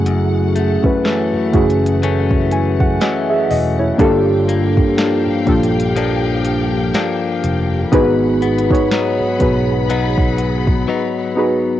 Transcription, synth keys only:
0.00 0.55 A3 medium
0.00 0.55 C#4 medium
0.00 0.55 E4 medium
0.00 0.56 F#4 medium
0.00 0.56 G#4 loud
0.83 1.39 A3 medium
0.83 1.40 C#4 medium
0.83 1.40 E4 medium
0.83 1.40 F#4 medium
0.83 1.41 B4 medium
1.52 3.07 A3 medium
1.52 3.08 C#4 medium
1.52 2.52 E4 medium
1.52 2.52 F#4 medium
1.52 2.53 G#4 medium
2.52 2.79 G#5 medium
2.81 3.00 F#5 medium
3.01 3.28 F#4 medium
3.01 3.28 D#5 medium
3.01 3.28 E5 medium
3.30 3.77 G#4 medium
3.30 3.76 E5 medium
3.50 3.96 D#5 medium
3.79 4.26 E4 medium
3.79 4.26 C#5 medium
3.98 5.17 A#3 loud
3.98 5.17 D4 loud
3.98 5.17 F4 loud
3.98 5.18 G4 loud
3.98 5.18 A4 loud
5.46 7.01 A#3 medium
5.46 7.01 D4 medium
5.46 7.01 F4 medium
5.46 7.02 G4 medium
5.46 7.02 A4 medium
7.92 8.51 B3 loud
7.92 8.51 D#4 loud
7.92 8.52 F#4 loud
7.92 8.52 G#4 loud
7.92 8.53 B4 loud
8.70 9.26 B3 medium
8.70 9.27 D#4 medium
8.70 9.27 F#4 medium
8.70 9.27 G#4 medium
8.70 9.28 C#5 medium
9.39 10.94 B3 medium
9.39 10.95 D#4 medium
9.39 10.95 F#4 medium
9.39 10.95 G#4 medium
9.39 10.96 B4 medium
11.36 11.77 B3 medium
11.36 11.77 D#4 medium
11.36 11.77 F#4 medium
11.36 11.78 G#4 medium
11.36 11.78 B4 loud

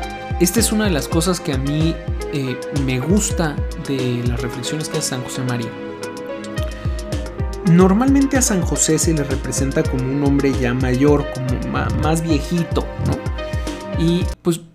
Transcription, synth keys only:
0.02 0.87 G5 loud
0.84 1.12 A#4 loud
1.11 1.68 C5 loud
1.65 2.04 D#5 loud
2.20 2.49 G#4 loud
2.47 3.04 B4 loud
3.02 3.28 A#4 medium
3.29 4.08 B4 medium
4.38 4.67 G#4 loud
4.65 4.94 B4 loud
4.93 5.44 C#5 loud
5.47 6.01 B4 loud
6.02 6.31 B4 loud
6.29 6.55 C#5 loud
6.56 7.35 D#5 loud
7.38 7.67 G4 medium
7.65 8.17 G#4 loud
8.20 8.49 C5 loud
8.47 8.76 D5 loud
8.74 9.60 D#5 loud
9.56 9.85 C5 loud
9.84 10.41 A#4 loud
10.38 10.77 G#4 loud
10.93 11.19 C5 loud
11.20 11.46 D#5 loud
11.47 12.04 D5 loud
12.02 12.28 C5 loud
12.29 12.55 D#5 loud
12.56 13.08 D5 loud
13.11 13.40 C5 loud
13.38 13.95 D#5 loud
13.93 14.34 D5 medium

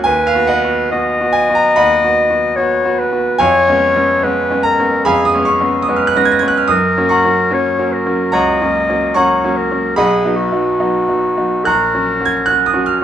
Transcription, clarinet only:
0.07 0.90 B4 medium
0.91 2.57 D#5 loud
2.56 3.01 C#5 medium
2.99 3.40 B4 medium
3.41 4.25 C#5 loud
4.24 4.66 B4 medium
4.65 5.07 A#4 medium
5.05 5.62 G#4 medium
5.89 6.73 B4 medium
6.71 7.55 A#4 medium
7.54 7.95 C#5 medium
7.93 8.36 A#4 medium
8.34 9.18 D#5 medium
9.16 9.59 C#5 medium
9.57 9.96 A#4 medium
9.96 10.38 G#4 medium
10.36 11.66 F#4 medium
11.64 12.99 A#4 medium

